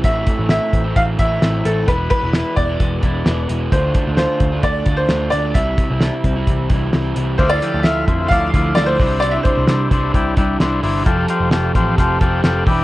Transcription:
<<
  \new Staff \with { instrumentName = "Upright piano" } { \time 4/4 \key d \dorian \tempo 4 = 131 e''4 e''4 f''8 e''4 a'8 | b'8 b'4 d''2 r8 | c''4 c''4 d''8. c''8. d''8 | e''2. r4 |
c''16 d''8. e''4 f''4 d''16 c''8. | d''16 e''16 c''2 r4. | r1 | }
  \new Staff \with { instrumentName = "Transistor combo organ" } { \time 4/4 \key d \dorian r1 | r1 | r1 | r1 |
<e' f' d''>8 <e' f' g'>8 <e' f' f''>8 <e' f' c''>8 <e' f' d''>8 <e' f' d''>8 <e' f' d''>8 <d' e' c''>8~ | <d' e' c''>8 <d' e' c''>8 <d' e' c''>8 <d' e' c''>8 <d' e' g'>8 <d' e' g'>8 <d' e' c''>8 <d' e' c''>8 | <f' g' a'>8 <f' g' c''>8 <f' g' a'>8 <f' g' c''>8 <f' g' c''>8 <f' g' a'>8 <f' g' a'>8 <e' g' d''>8 | }
  \new Staff \with { instrumentName = "Overdriven electric guitar" } { \time 4/4 \key d \dorian <a, e a c' e'>8. <a c' e'>4 <a c' e'>8. <e a c' e'>8 <e a c' e'>8 <e a c' e'>8 | <e gis b e'>8. <gis b e'>4 <gis b e'>8. <e gis b e'>8 <e gis b e'>8 <e gis b e'>8 | <d a d' f'>8. <a d' f'>4 <a d' f'>8. <d a d' f'>8 <d a d' f'>8 <d a d' f'>8 | <c e g c' e'>8. <g c' e'>4 <g c' e'>8. <e g c' e'>8 <e g c' e'>8 <e g c' e'>8 |
<d f a e'>16 <f a e'>4~ <f a e'>16 <d f a e'>4 <d f a e'>8 <d f a e'>8 <e g d' e'>8 | <c e g d' e'>16 <g d' e'>4~ <g d' e'>16 <e g d' e'>4 <e g d' e'>8 <e g d' e'>8 <e g d' e'>8 | <f g c' g' a'>16 <c' g' a'>4~ <c' g' a'>16 <g c' g' a'>4 <g c' g' a'>8 <g c' g' a'>8 <g d' e' b'>8 | }
  \new Staff \with { instrumentName = "Clean electric guitar" } { \time 4/4 \key d \dorian a,8 a8 e'8 c'8 e8 e'8 c'8 a8 | e8 gis8 e'8 b8 gis8 e'8 b8 gis8 | d8 a8 f'8 d'8 a8 f'8 d'8 a8 | c8 g8 d'16 e'16 c'8 e8 e'8 c'8 g8 |
d8 f8 a8 f8 d'16 r16 f8 g16 a16 c8 | c8 g8 d'8 g8 e'8 g8 d'8 e'8 | f8 c'8 f'16 g'16 c'8 a'8 c'8 g'8 e8 | }
  \new Staff \with { instrumentName = "Picked electric bass" } { \clef bass \time 4/4 \key d \dorian a,,8 r16 a,,8 r16 a,,8 a,,8 a,,8 a,,8 a,,8 | e,,8 r16 e,,8 r16 e,,8 e,,8 e,,8 e,,8 e,,8 | d,8 r16 d,8 r16 d,8 d,8 d,8 d,8 d,8 | c,8 r16 c,8 r16 c,8 c,8 c,8 c,8 c,8 |
d,8 r16 d,16 d,8 f,8 d,8 d,8 d,8 c,8~ | c,8 r16 c,16 c,8 c,8 c,8 c,8 c,8 g,,8 | f,,8 r16 f,,16 f,,8 a,,8 f,,8 f,,8 f,,8 e,,8 | }
  \new DrumStaff \with { instrumentName = "Drums" } \drummode { \time 4/4 <hh bd>8 <hh bd>8 <hh sn>8 <hh bd>8 <hh bd>8 <hh bd>8 <hh sn>8 hh8 | <hh bd>8 <hh bd>8 <hh sn>8 <hh bd>8 <hh bd>8 <hh bd>8 <hh sn>8 hh8 | <hh bd>8 <hh bd>8 <hh sn>8 <hh bd>8 <hh bd sn>8 <hh bd>8 <hh sn>8 hh8 | <hh bd>8 <hh bd>8 <hh sn>8 <hh bd>8 <hh bd>8 <hh bd>8 <hh sn>8 hh8 |
<cymc bd>8 hh8 <hh sn>8 <hh bd>8 <hh bd sn>8 <hh bd>8 <hh sn>8 <hho bd>8 | hh8 <hh bd>8 <hh sn>8 <hh bd>8 <hh bd>8 <hh bd>8 <hh sn>8 hho8 | <hh bd>8 hh8 <hh sn>8 <hh bd>8 <hh bd sn>8 <hh bd>8 <hh sn>8 <hho bd>8 | }
>>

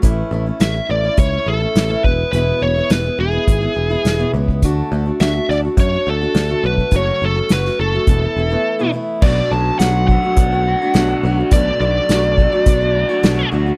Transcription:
<<
  \new Staff \with { instrumentName = "Lead electric guitar" } { \time 4/4 \key b \dorian \tempo 4 = 104 r4 e''8 d''8 cis''8 a'4 b'8 | b'8 cis''8 b'8 gis'2 r8 | r4 e''8 d''8 cis''8 a'4 b'8 | cis''8 a'8 b'8 a'2 r8 |
d''8 a''8 fis''8 fis''2~ fis''8 | d''8 d''2. r8 | }
  \new Staff \with { instrumentName = "Overdriven electric guitar" } { \time 4/4 \key b \dorian r1 | r1 | r1 | r1 |
b,8 fis8 fis8 a8 d'8 fis'8 d'8 fis'8 | b,8 fis8 fis8 a8 d'8 fis'8 d'8 fis'8 | }
  \new Staff \with { instrumentName = "Steel-string acoustic guitar" } { \time 4/4 \key b \dorian <a, e a cis' e'>8 <e a cis' e'>16 <a cis' e'>16 <a, e a cis' e'>16 <a cis' e'>16 <e a cis' e'>16 <a cis' e'>8 <a cis' e'>16 <e a cis' e'>16 <a cis' e'>8 <a, e a cis' e'>16 <e gis b e'>8 | <e, b, e gis b e'>8 <e gis b e'>16 <e gis b e'>16 <e, b, e gis b e'>16 <e gis b e'>16 <e gis b e'>16 <e gis b e'>8 <e gis b e'>16 <e gis b e'>16 <e gis b e'>8 <e, b, e gis b e'>16 <e gis b e'>8 | <d a d' fis'>8 <d a d' fis'>16 <a d' fis'>16 <d a d' fis'>16 <a d' fis'>16 <d a d' fis'>16 <a d' fis'>8 <a d' fis'>16 <d a d' fis'>16 <a d' fis'>8 <d a d' fis'>16 <d a d' fis'>8 | <fis, cis fis a cis' fis'>8 <fis a cis' fis'>16 <fis a cis' fis'>16 <fis, cis fis a cis' fis'>16 <fis a cis' fis'>16 <fis a cis' fis'>16 <fis a cis' fis'>16 <e, b, e a b e'>16 <e a b e'>16 <e a b e'>16 <e a b e'>8 <e, b, e a b e'>16 <e a b e'>8 |
<b, fis a d' fis'>8 <fis a d' fis'>8 <b, fis a d' fis'>8 <fis a d' fis'>16 <a d' fis'>8 <a d' fis'>8 <a d' fis'>16 <b, fis a d' fis'>8 <fis a d' fis'>16 <a d' fis'>16 | <b, fis a d' fis'>8 <fis a d' fis'>8 <b, fis a d' fis'>8 <fis a d' fis'>16 <a d' fis'>8 <a d' fis'>8 <a d' fis'>16 <b, fis a d' fis'>8 <fis a d' fis'>16 <a d' fis'>16 | }
  \new Staff \with { instrumentName = "Picked electric bass" } { \clef bass \time 4/4 \key b \dorian a,,8 a,,8 a,,8 a,,8 cis,8 a,,8 a,,8 e,,8 | e,,8 e,,8 e,,8 e,,8 gis,,8 e,,8 e,,8 cis,8 | d,8 d,8 d,8 d,8 fis,8 d,8 d,8 b,,8 | fis,,8 fis,,8 fis,,8 fis,,8 e,,8 e,,8 r4 |
b,,8 b,,8 b,,4 b,,4 b,,8 b,,8 | b,,8 b,,8 b,,4 b,,4 b,,8 d,8 | }
  \new DrumStaff \with { instrumentName = "Drums" } \drummode { \time 4/4 <hh bd>4 <hh sn>4 <hh bd>4 <hh sn>8 bd8 | hh4 <hh sn>4 <hh bd>4 <hh sn>8. bd16 | <hh bd>4 <hh sn>8 sn8 <hh bd>4 <hh sn>8. bd16 | <hh bd>4 <hh sn>16 sn8. <hh bd>4 r4 |
<cymc bd>4 <hh sn>8 bd8 <hh bd>4 <hh sn>4 | <hh bd>4 <hh sn>8 bd8 <hh bd>4 <hh sn>4 | }
>>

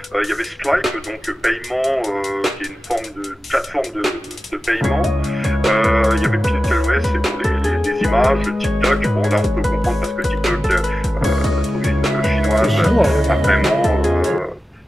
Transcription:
<<
  \new Staff \with { instrumentName = "Pan flute" } { \time 4/4 \key cis \minor \tempo 4 = 150 r1 | r1 | r1 | r1 |
r1 | r1 | r1 | r2 e''2 |
dis''2.~ dis''8 cis''8 | }
  \new Staff \with { instrumentName = "Harp" } { \time 4/4 \key cis \minor r1 | r1 | r1 | cis''8 dis''4 cis''4 b'8 cis''4 |
b'8 cis''4 b'4 a'8 gis'4 | b'8 dis''4 cis''4 b'8 cis''4 | b'8 cis''4 b'4 a'8 b'8 r8 | cis''8 dis''4 cis''4 b'8 cis''4 |
b'8 cis''4 b'4 a'8 gis'4 | }
  \new Staff \with { instrumentName = "Grand piano" } { \time 4/4 \key cis \minor r1 | r1 | r1 | <cis gis e' cis''>1~ |
<cis gis e' cis''>1 | <gis gis' b' dis''>1~ | <gis gis' b' dis''>1 | <cis gis e' cis''>1~ |
<cis gis e' cis''>1 | }
  \new Staff \with { instrumentName = "Analog synth pad" } { \time 4/4 \key cis \minor r1 | r1 | r1 | r1 |
r1 | r1 | r1 | <cis cis' e' gis'>1~ |
<cis cis' e' gis'>1 | }
  \new Staff \with { instrumentName = "808-style bass" } { \clef bass \time 4/4 \key cis \minor r1 | r1 | r1 | cis,8 cis,8 r8 cis,8 r8 cis,4 gis,8 |
cis,8 cis,8. e,16 cis,8 r8 cis,8 e,8 r8 | gis,,8 gis,,8 r8 gis,,4 gis,4 gis,,8 | gis,,8 gis,,8 r8 gis,,4 gis,,4 gis,,8 | cis,8 cis,8 r8 cis,8 r8 cis,4 gis,8 |
cis,8 cis,8. e,16 cis,8 r8 cis,8 e,8 r8 | }
  \new DrumStaff \with { instrumentName = "Drums" } \drummode { \time 4/4 hh8 hho8 hh8 hh8 <hc hh sn>8 hh8 hh8 hh8 | hh8 hh8 hh8 hh8 <hc hh sn>8 hh8 \tuplet 3/2 { hh16 hh16 hh16 hh16 r16 r16 } | hh8 hho8 hh8 hh8 \tuplet 3/2 { <hc hh sn>16 r16 r16 hh16 hh16 hh16 } hh8 hh8 | hh8 hh8 hh8 hh8 <hc hh sn>8 hh8 \tuplet 3/2 { hh16 hh16 hh16 hh16 r16 r16 } |
hh8 hho8 hh8 hh8 <hc hh sn>8 hh8 hh8 hh8 | hh8 hh8 hh8 hh8 <hc hh sn>8 hh8 \tuplet 3/2 { hh16 hh16 hh16 hh16 r16 r16 } | hh8 hho8 hh8 hh8 \tuplet 3/2 { <hc hh sn>16 r16 r16 hh16 hh16 hh16 } hh8 hh8 | <cymc hh>8 hh8 hh8 hh8 <hc hh sn>8 hh8 \tuplet 3/2 { hh16 hh16 hh16 hh16 r16 r16 } |
hh8 hho8 hh8 hh8 <hc hh sn>8 hh8 hh8 hh8 | }
>>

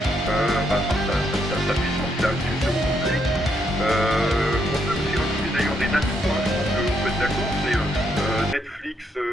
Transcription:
<<
  \new Staff \with { instrumentName = "Lead electric guitar" } { \time 4/4 \key g \phrygian \tempo 4 = 140 f''4. f''8 g'4. f'8~ | f'8 r4. ees''4 c''8 ees''8 | f''4. f''8 g'4. g'8~ | g'8 r2 ees''8 c''8 ees''8 |
g''4 g''4 r8 f''8 g''8 f''8 | }
  \new Staff \with { instrumentName = "Distorted electric guitar" } { \clef bass \time 4/4 \key g \phrygian <g, d g b d' g'>2~ <g, d g b d' g'>8 <g, d g b d' g'>8 <g, d g b d' g'>4 | <f, c f aes c' f'>2~ <f, c f aes c' f'>8 <f, c f aes c' f'>8 <f, c f aes c' f'>4 | <g, d g b d' g'>2~ <g, d g b d' g'>8 <g, d g b d' g'>8 <g, d g b d' g'>4 | <c, g, c g ees'>2~ <c, g, c g ees'>8 <c, g, c g ees'>8 <c, g, c g ees'>4 |
<g, d g b d' g'>2~ <g, d g b d' g'>8 <g, d g b d' g'>8 <g, d g b d' g'>4 | }
  \new Staff \with { instrumentName = "Distorted electric guitar" } { \clef bass \time 4/4 \key g \phrygian <g, d g>8 <g, d>16 <g, d>16 <g, d>8 <g, d>16 <g, d>16 <g, d>8 <g, d>16 <g, d>16 <g, d>8 <g, d>16 <g, d>16 | <f, c f>8 <f, c>16 <f, c>16 <f, c>8 <f, c>16 <f, c>16 <f, c>8 <f, c>16 <f, c>16 <f, c>8 <f, c>16 <f, c>16 | <g, d g>8 <g, d>16 <g, d>16 <g, d>8 <g, d>16 <g, d>16 <g, d>8 <g, d>16 <g, d>16 <g, d>8 <g, d>16 <g, d>16 | <c, g, c>8 <c, g,>16 <c, g,>16 <c, g,>8 <c, g,>16 <c, g,>16 <c, g,>8 <c, g,>16 <c, g,>16 <c, g,>8 <c, g,>16 <c, g,>16 |
<g, d g>8 <g, d>16 <g, d>16 <g, d>8 <g, d>16 <g, d>16 <g, d>8 <g, d>16 <g, d>16 <g, d>8 <g, d>16 <g, d>16 | }
  \new Staff \with { instrumentName = "Distorted electric guitar" } { \clef bass \time 4/4 \key g \phrygian <g, d g>8 <g, d>16 <g, d>16 <g, d>8 <g, d>16 <g, d>16 <g, d>8 <g, d>16 <g, d>16 <g, d>8 <g, d>16 <g, d>16 | <f, c f>8 <f, c>16 <f, c>16 <f, c>8 <f, c>16 <f, c>16 <f, c>8 <f, c>16 <f, c>16 <f, c>8 <f, c>16 <f, c>16 | <g, d g>8 <g, d>16 <g, d>16 <g, d>8 <g, d>16 <g, d>16 <g, d>8 <g, d>16 <g, d>16 <g, d>8 <g, d>16 <g, d>16 | <c, g, c>8 <c, g,>16 <c, g,>16 <c, g,>8 <c, g,>16 <c, g,>16 <c, g,>8 <c, g,>16 <c, g,>16 <c, g,>8 <c, g,>16 <c, g,>16 |
<g, d g>8 <g, d>16 <g, d>16 <g, d>8 <g, d>16 <g, d>16 <g, d>8 <g, d>16 <g, d>16 <g, d>8 <g, d>16 <g, d>16 | }
  \new Staff \with { instrumentName = "Picked electric bass" } { \clef bass \time 4/4 \key g \phrygian g,,8 g,,8 g,,8 g,,8 g,,8 g,,8 g,,8 g,,8 | f,,4 f,,8 f,,8 c,,8 f,,8 b,,8 f,,8 | g,,8 g,,8 g,,8 g,,8 g,,8 g,,8 g,,8 d,,8 | c,,4 c,,8 c,,8 g,,8 c,,8 f,,8 fis,,8 |
g,,8 g,,8 g,,8 g,,8 g,,8 g,,8 g,,8 g,,8 | }
  \new DrumStaff \with { instrumentName = "Drums" } \drummode { \time 4/4 <cymc bd>8 cymc8 <cymc sn>8 cymc8 <cymc bd>8 <cymc bd>8 <cymc sn>8 cymc8 | <cymc bd>8 cymc8 <cymc sn>8 cymc8 <cymc bd>8 <cymc bd>8 sn8 bd16 tomfh16 | <cymc bd>8 cymc8 <cymc sn>8 cymc8 <cymc bd>8 <cymc bd>16 sn16 <cymc sn>8 cymc8 | <cymc bd>8 cymc8 <cymc sn>8 cymc8 <cymc bd>8 <cymc bd>8 <cymc sn>8 cymc8 |
<cymc bd>8 cymc8 <cymc sn>8 cymc8 <cymc bd>8 <cymc bd>8 <cymc sn>8 cymc8 | }
>>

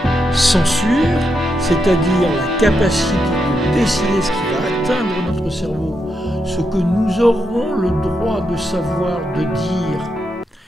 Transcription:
<<
  \new Staff \with { instrumentName = "Ambient pad" } { \time 4/4 \key d \major \tempo 4 = 92 << { <d'' b''>1~ | <d'' b''>1 | <e'' d'''>1~ | <e'' d'''>1 | } \\ { e'1 | <fis' a''>1 | <fis' a''>1~ | <fis' a''>1 | } >> }
  \new Staff \with { instrumentName = "Overdriven electric guitar" } { \time 4/4 \key d \major <e b d' g'>8 <b d' g'>8 <e b d' g'>8 <b d' g'>8 <e b d' g'>8 <b d' g'>8 <e b d' g'>8 <b d' g'>8 | <d fis a d' fis' b'>8 <a d' fis' b'>8 <fis a d' fis' b'>8 <a d' fis' b'>8 <a d' fis' b'>8 <a d' fis' b'>8 <d fis a d' fis' b'>8 <a d' fis' b'>8 | r1 | r1 | }
  \new Staff \with { instrumentName = "Clean electric guitar" } { \time 4/4 \key d \major <b g'>8 b8 d'8 b8 d'8 g'8 d'8 g'8 | <fis a'>8 b8 d'8 b8 d'8 a'8 d'8 a'8 | <fis e'>8 a8 d'16 e'16 fis8 g16 a16 fis8 a8 e'8 | <fis e'>8 a8 e'8 fis8 g16 a16 fis8 a8 e'8 | }
  \new Staff \with { instrumentName = "Double bass" } { \clef bass \time 4/4 \key d \major e,,8. fis,,8. e,,2 r8 | d,8. cis,8. d,2 r8 | d,8. cis,8. d,4 a,,4. | d,8. cis,8. d,4 a,,4. | }
>>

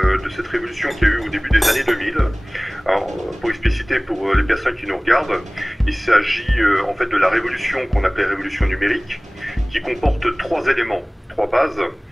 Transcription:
\new DrumStaff \with { instrumentName = "Drums" } \drummode { \time 9/8 \tempo 4. = 84 bd16 sn16 sn16 sn16 sn16 sn16 sn16 sn16 <bd sn>16 sn16 sn8 bd8 sn16 sn16 sn8 | bd16 sn16 sn8 sn8 sn16 sn16 sn16 sn16 sn8 bd8 sn8 sn16 sn16 | bd16 sn8. sn8 sn16 sn16 sn16 sn16 sn8 bd8 sn8 sn16 sn16 | bd16 sn16 sn8 sn8 sn16 sn16 sn16 sn16 sn8 bd8 sn8 sn8 |
bd8 sn16 sn16 sn16 sn16 sn16 sn16 <bd sn>8 sn16 sn16 bd16 sn16 sn16 sn16 sn8 | }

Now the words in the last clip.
de cette révolution qu'il y a eu au début des années 2000. Alors, pour expliciter pour les personnes qui nous regardent, il s'agit en fait de la révolution qu'on appelait révolution numérique, qui comporte trois éléments, trois bases.